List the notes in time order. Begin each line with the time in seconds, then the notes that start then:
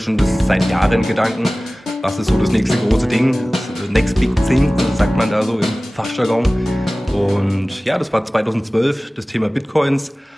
0.18 B1 D3 F#3 A3 C#4 E4, kick, closed hi-hat
0.40 B1, kick, closed hi-hat
0.61 D4, snare, closed hi-hat
0.82 B1 D3 F#3 A3 C#4 D4, kick, closed hi-hat
1.03 closed hi-hat
1.24 B3, snare, closed hi-hat
1.44 B3, snare, closed hi-hat
1.66 closed hi-hat
1.86 D4, closed hi-hat
2.07 D4, closed hi-hat
2.27 B1 D3 F#3 A3 C#4 F#4, kick, closed hi-hat
2.49 closed hi-hat
2.69 B2 F#4, snare, closed hi-hat
2.90 B2 E4, kick, closed hi-hat
3.11 closed hi-hat
3.33 D4, closed hi-hat
3.53 B3, snare, closed hi-hat
3.75 snare, closed hi-hat
3.95 B1 D4, kick, closed hi-hat
4.16 B1 F#4, kick, snare, closed hi-hat
4.36 B1 D3 F#3 A3 C#4 E4, kick, closed hi-hat
4.58 B1, kick, closed hi-hat
4.78 D4, snare, closed hi-hat
4.99 B1 D3 F#3 A3 C#4 D4, kick, closed hi-hat
5.20 closed hi-hat
5.40 B3, closed hi-hat
5.62 B3, snare, closed hi-hat
5.83 closed hi-hat
6.03 D4, closed hi-hat
6.24 D4, closed hi-hat
6.44 B1 F#4, kick, closed hi-hat
6.66 D3 F#3 A3 C#4, closed hi-hat
6.86 B2 F#4, snare, closed hi-hat
7.08 B2 E4, kick, snare, closed hi-hat
7.28 D3 F#3 A3 C#4, closed hi-hat
7.49 D4, closed hi-hat
7.70 B3, snare
7.99 high tom
8.11 B1 D4, kick, mid tom
8.25 mid tom
8.32 B1 F#4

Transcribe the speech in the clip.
schon das seit Jahren Gedanken. Was ist so das nächste große Ding? Äh, next big thing, sagt man da so im Fachjargon. Und ja, das war 2012, das Thema Bitcoins.